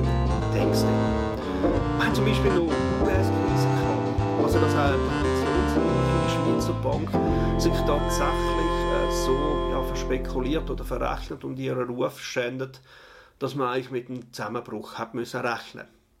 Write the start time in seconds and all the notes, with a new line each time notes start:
Already playing: C2
0.03 A#2 F3, cross-stick, closed hi-hat
0.25 F3, snare, open hi-hat
0.29 A2
0.38 A1 A2 D#3, kick, open hi-hat
0.59 A3 C4 D#4 G4, snare
0.72 closed hi-hat
0.94 open hi-hat
1.07 D2, kick, open hi-hat
1.36 D#2 C3
1.42 F#2 D3, cross-stick, closed hi-hat
1.62 F#1 G2 A#3 D4 F4 C5, open hi-hat
1.71 C#3 A3
1.76 A#1 A#3, kick, ride
1.81 D3
2.10 C2 G3, kick, hi-hat pedal, ride
2.15 C3
2.32 snare, ride
2.44 D2 A#3, kick, ride
2.49 D3
2.67 C3 G3, snare, ride
2.79 F2, kick, hi-hat pedal, ride
2.90 D2
3.01 A#1 A#2 G3 A#3 D4 E4 G4, kick, ride
3.13 G2 E3, kick, ride
3.47 C3, kick, hi-hat pedal, ride
3.69 ride
3.82 A#2, kick, ride
4.04 snare
4.17 G2 A2 E3, kick, hi-hat pedal, ride
4.38 A#3 D4 F4 A4, snare, ride
4.51 G2 A#3, kick, ride
4.55 D3
4.73 snare
4.85 F2 G3, kick, hi-hat pedal, ride
4.90 C3
4.96 D2
5.07 A#1 D3 A#3, snare, ride
5.20 E2 G3, kick, ride
5.24 C3
5.42 D3 A#3, snare
5.54 D2, kick, hi-hat pedal, ride
5.75 E3 A#3 C4 D4 E4 G4, ride
5.88 C2, kick, ride
6.23 A#1, kick, hi-hat pedal, ride
6.45 A#3 D4 E4 G4, ride
6.58 A1, kick, ride
6.92 G1, kick, hi-hat pedal, ride
7.14 F2 A3 C4 E4 G4, ride
7.25 F1 F2 C3 F3 A3 E4 G4, kick, crash
7.29 F3
7.48 cymbal swell
7.63 C5
7.71 E5
7.79 G5
7.88 C6
7.98 E6
8.09 G6
8.20 C7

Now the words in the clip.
Denkst du? Wir haben zum Beispiel noch UBS-Krise. Also, dass eine traditionsreiche Schweizer Bank sich tatsächlich äh, so ja, verspekuliert oder verrechnet und ihren Ruf schändet, dass man eigentlich mit einem Zusammenbruch hat müssen rechnen